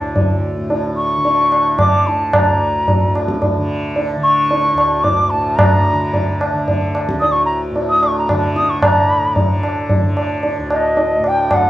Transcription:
Already playing: A2 D3
0.00 D2
0.16 tabla tin, tabla ge
0.56 A2
0.70 tabla tin
0.97 C#6
1.16 D3
1.25 tabla tin
1.52 tabla na
1.77 D3 D6, tabla na, tabla ge
2.07 A5, tabla te
2.33 D2 A#5, tabla na, tabla ge
2.88 tabla tin, tabla ge
2.96 A2
3.16 tabla na
3.28 tabla ke
3.42 tabla tin, tabla ge
3.57 D3
3.96 tabla tin
4.16 D3
4.23 C#6
4.51 tabla tin
4.73 D2
4.78 tabla na
5.04 D6, tabla tin, tabla ge
5.30 A2 A5
5.56 A#5, tabla na, tabla ge
5.92 D3
6.14 tabla tin, tabla ge
6.41 tabla na
6.53 D3
6.68 tabla tin, tabla ge
6.95 tabla na
7.09 D2, tabla ke
7.21 D#6, tabla tin
7.32 C#6
7.46 A#5
7.71 A2
7.76 tabla tin
7.90 D#6
8.02 C#6, tabla na
8.19 A#5
8.29 D3, tabla na, tabla ge
8.56 D#6, tabla te
8.70 C#6
8.81 A2 A#5, tabla na, tabla ge
9.36 D3, tabla tin, tabla ge
9.63 tabla na
9.89 tabla tin, tabla ge
10.00 D3
10.17 tabla na
10.43 tabla tin
10.58 D2
10.70 D#5, tabla na
10.97 tabla tin
11.19 A2
11.24 G5, tabla na
11.51 F#5, tabla na, tabla ge

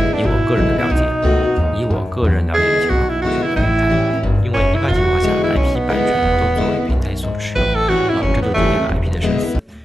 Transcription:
Already playing: F#1 E2 G#3 B3 E4
0.11 B3 D4 E4, muted upright bass stroke
0.24 G#1 B2 E4
0.45 muted upright bass stroke
0.56 A1 D3 G#3 B3 E4
0.76 B3 E4, muted upright bass stroke
0.90 B1 B2 D#4
1.11 muted upright bass stroke
1.22 C#2 D#3 A3 B3 F#4
1.43 B3 F#4, muted upright bass stroke
1.56 D#2 G#2
1.77 muted upright bass stroke
1.90 F#2
2.11 muted upright bass stroke
2.22 E2
2.54 D3 G#3 G#4
2.59 B3 E4
2.77 B3 E4, muted upright bass stroke
2.90 B1 B2 F#4
3.09 E4
3.22 D3 G#3 B3 F#4
3.26 E4
3.43 E4, muted upright bass stroke
3.47 B3
3.56 A1 A2 E4
3.89 E3 G3 C#4 E4
4.10 C#4 E4, muted upright bass stroke
4.23 G1 G2
4.42 muted upright bass stroke
4.54 F#1 F#2 C#4
4.75 E4, muted upright bass stroke
4.88 E1 E2 F#4
5.22 D3 G#3 B3 E4
5.42 E4, muted upright bass stroke
5.55 B1 B2 C#4
5.76 B3
5.89 D3 G#3 B3 E4
6.09 E4, muted upright bass stroke
6.22 E1 E2
6.56 D3 G#3 B3 E4
6.76 B3 E4, muted upright bass stroke
6.89 B1 F#2
7.23 G#2
7.43 muted upright bass stroke
7.56 A1 A2 B4
7.75 A4
7.89 E3 G3 C#4 E4 F#4
8.09 C#4 E4, muted upright bass stroke
8.22 G1 E2 C#4
8.42 B3, muted upright bass stroke
8.54 F#1 E3 G3 A3 C#4 E4
8.76 C#4 E4, muted upright bass stroke
8.89 E1 E2
9.22 D3 G#3 B3 E4
9.42 B3 E4, muted upright bass stroke
9.54 B1 B2

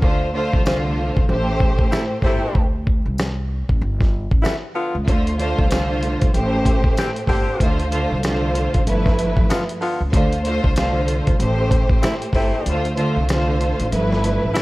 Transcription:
0.01 D2 D3 A3 F4 C5, kick
0.34 D3 A3 F4 C5
0.53 C2, kick
0.65 D3 A3 F4 C5, snare, tambourine
1.17 C2, kick
1.28 A1 A2 A3 G4 C5
1.60 kick
1.79 A1, kick
1.91 C3 A3 E4, snare, tambourine
2.22 G1 A2 C3 A3 E4 G4 C5, kick, snare
2.55 D2, kick
2.87 kick
3.06 C2
3.18 snare, tambourine
3.69 A1, kick
3.81 G1
4.01 kick, snare
4.31 A1, kick
4.43 B2 A3 E4, snare, tambourine
4.75 D3 B3 F4
4.95 C#2
5.07 D2 D3 A3 F4 C5, kick, closed hi-hat
5.27 closed hi-hat
5.39 D3 A3 F4 C5, closed hi-hat
5.59 C2, kick
5.70 D3 A3 F4 C5, snare, closed hi-hat, tambourine
6.03 closed hi-hat
6.21 C2, kick, closed hi-hat
6.33 A1 A2 A3 G4 C5, closed hi-hat
6.66 kick, closed hi-hat
6.84 A1, kick
6.97 E3 C4 G4, snare, closed hi-hat, tambourine
7.16 closed hi-hat
7.27 G1 A2 D3 A3 C4 G4 C5, kick, snare, open hi-hat
7.60 D2 D3 A3 F4 C5, kick, closed hi-hat
7.80 closed hi-hat
7.91 D3 A3 F4 C5, closed hi-hat
8.11 C2
8.23 D3 A3 F4 C5, snare, closed hi-hat, tambourine
8.55 closed hi-hat
8.74 A1, kick, closed hi-hat
8.86 G1 G2 F3 A3 E4 B4, closed hi-hat
9.06 kick, snare
9.19 closed hi-hat
9.37 A1, kick
9.50 D3 B3 F4, snare, closed hi-hat, tambourine
9.69 closed hi-hat
9.81 D3 B3 F4, open hi-hat
10.01 C#2
10.12 D2 D3 A3 F4 C5, kick, closed hi-hat
10.32 closed hi-hat
10.44 D3 A3 F4 C5, closed hi-hat
10.64 C2, kick
10.75 D3 A3 F4 C5, snare, closed hi-hat, tambourine
11.08 closed hi-hat
11.27 C2, kick, closed hi-hat
11.39 A1 A2 A3 G4 C5, closed hi-hat
11.71 kick, closed hi-hat
11.89 A1, kick
12.02 C3 A3 E4, snare, closed hi-hat, tambourine
12.22 closed hi-hat
12.33 G1 A2 C3 A3 E4 G4 C5, kick, snare, open hi-hat
12.66 D2 D3 A3 F4 C5, closed hi-hat
12.85 closed hi-hat
12.97 D3 A3 F4 C5, closed hi-hat
13.16 C2
13.28 D3 A3 F4 C5, snare, closed hi-hat, tambourine
13.61 closed hi-hat
13.79 A1, closed hi-hat
13.92 G1 G2 F3 A3 E4 B4, closed hi-hat
14.12 snare
14.24 closed hi-hat
14.43 A1
14.53 B2 A3 E4, snare, closed hi-hat, tambourine

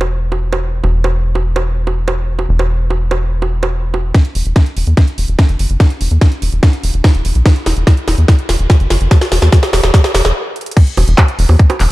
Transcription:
Already playing: E1
0.01 high bongo
0.32 high bongo
0.53 high bongo
0.84 E1, high bongo
1.04 high bongo
1.35 high bongo
1.56 high bongo
1.87 high bongo
2.08 high bongo
2.39 high bongo
2.49 E1
2.59 high bongo
2.90 high bongo
3.11 high bongo
3.42 high bongo
3.63 high bongo
3.94 high bongo
4.15 kick, snare, closed hi-hat
4.25 closed hi-hat
4.35 E1, open hi-hat
4.46 E1, closed hi-hat
4.56 kick, snare, closed hi-hat
4.66 closed hi-hat
4.77 E1, open hi-hat
4.87 E2, closed hi-hat
4.97 kick, snare, closed hi-hat
5.08 closed hi-hat
5.18 E1, open hi-hat
5.28 E1, closed hi-hat
5.39 kick, snare, closed hi-hat
5.49 F#1, closed hi-hat
5.59 F#1, open hi-hat
5.70 F#1, closed hi-hat
5.80 kick, snare, closed hi-hat
5.90 closed hi-hat
6.01 E1, open hi-hat
6.11 E2, closed hi-hat
6.21 kick, snare, closed hi-hat
6.32 closed hi-hat
6.42 E1, open hi-hat
6.52 E1, closed hi-hat
6.63 kick, snare, closed hi-hat
6.73 closed hi-hat
6.83 E1, open hi-hat
6.94 E1, closed hi-hat
7.04 kick, snare, closed hi-hat
7.15 E1, closed hi-hat
7.25 E1, open hi-hat
7.35 B1, closed hi-hat
7.46 kick, snare, closed hi-hat
7.56 closed hi-hat
7.66 E1, snare, open hi-hat
7.77 E1, closed hi-hat
7.87 kick, snare, closed hi-hat
7.97 closed hi-hat
8.08 E1, snare, open hi-hat
8.18 E2, closed hi-hat
8.28 kick, snare, closed hi-hat
8.39 closed hi-hat
8.49 E1, snare, open hi-hat
8.59 E1, closed hi-hat
8.70 kick, snare, closed hi-hat
8.80 F#1, closed hi-hat
8.90 F#1, snare, open hi-hat
9.01 F#1, closed hi-hat
9.11 kick, snare, closed hi-hat
9.21 snare, closed hi-hat
9.32 E1, snare, open hi-hat
9.42 E2, snare, closed hi-hat
9.52 kick, snare, closed hi-hat
9.63 snare, closed hi-hat
9.73 E1, snare, open hi-hat
9.83 E1, snare, closed hi-hat
9.94 kick, snare, closed hi-hat
10.04 snare, closed hi-hat
10.15 E1, snare, open hi-hat
10.25 E1, snare
10.56 closed hi-hat
10.61 closed hi-hat
10.66 closed hi-hat
10.71 closed hi-hat
10.77 kick, closed hi-hat, crash
10.87 closed hi-hat
10.97 E1, open hi-hat, high bongo
11.08 E1, closed hi-hat
11.18 kick, clap, closed hi-hat, high bongo
11.28 closed hi-hat
11.39 E1, open hi-hat
11.49 E2, open hi-hat, high bongo
11.59 kick, closed hi-hat
11.70 closed hi-hat, high bongo
11.80 E1, clap, open hi-hat

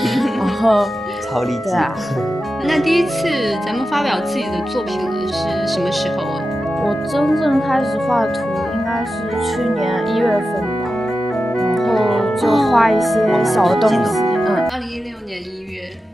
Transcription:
Already playing: G#2 G#3 G#4 B4 G#5
0.20 G#4 C#5
0.70 G#2 D#5
1.23 G#4 E5
1.70 C#3 E3 C#5 E5
1.94 G#3 C#5 E5
2.16 E3 F#4 C#5 E5
2.39 G#3 G#4 C#5 E5
2.62 E3 F#4 C#5 E5
2.85 G#3 C#5 E5
3.07 E3 E4 C#5 E5
3.29 G#3 C#5 E5
3.51 F#3 G#3 D#4 C5 G#5
3.72 G#3 D#5 F#5
3.95 F#3 C5 G#5
4.17 G#3 C#4 D#5 F#5
4.39 F#3 D#4 C5 G#5
4.63 G#3 D#5 F#5
4.85 F#3 F#4 C5 G#5
5.07 G#3 D#5 F#5
5.30 C#3 E3 E4 C#5 G#5
5.50 G#3 G#4
5.55 E5
5.73 E3 C#4 C#5
5.78 G#5
5.96 G#3 G#4 E5
6.18 E3 D#4 C#5 G#5
6.39 G#3 G#4
6.45 E5
6.62 E3 E4 C#5
6.67 G#5
6.85 G#3 G#4
6.89 E5
7.08 E3 D#4 C#5 G#5
7.30 G#3 G#4 E5
7.52 E3 C#4 C#5 G#5
7.74 G#3 G#4 E5
7.97 E3 C#5 G#5
8.19 G#3 G#4
8.24 E5
8.41 E3 C#5 G#5
8.64 G#3 G#4 E5
8.84 E3 B3 B4
8.92 G#5
9.06 G#3 G#4
9.12 E5
9.29 B3 A4 B4
9.36 G#5
9.53 G#3 G#4 B4 E5
9.76 B3 A4 B4 G#5
9.97 G#3 G#4 E5
10.20 B3 G#4 B4 G#5
10.40 G#4
10.44 G#3 E5
10.61 B2 B4
10.66 B3 F#4 F#5
10.85 A3 A4
10.90 D#5
11.09 B3 B4 F#5
11.31 A3 E4 A4 D#5
11.54 B3 F#4 B4 F#5
11.75 A3 A4 D#5
11.97 B3 A4 B4 F#5
12.19 A3 A4
12.24 D#5
12.41 E3 B3 G#4 B4
12.45 G#5
12.62 G#3 G#4
12.66 E5
12.82 B3 E4 B4
12.88 G#5
13.04 G#3 G#4
13.09 E5
13.26 B3 F#4 B4 G#5
13.48 G#3 G#4 E5
13.68 B3 G#4 B4
13.72 G#5
13.91 G#3 G#4 E5
14.13 B3 F#4 B4 G#5
14.32 G#3 G#4 E5
14.55 B3 E4 B4 G#5

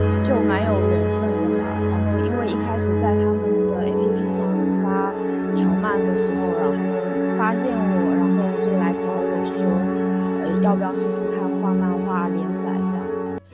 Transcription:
Already playing: F#2 G#3 D#4 G#4 B4
3.20 F#3
3.51 A4
3.56 C#4
13.23 F#2

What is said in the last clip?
就蛮有缘分的吧，然后因为一开始在他们的 A P P 上发 条漫的时候，然后他们发现我，然后就来找我说，呃，要不要试试看画漫画连载这样子，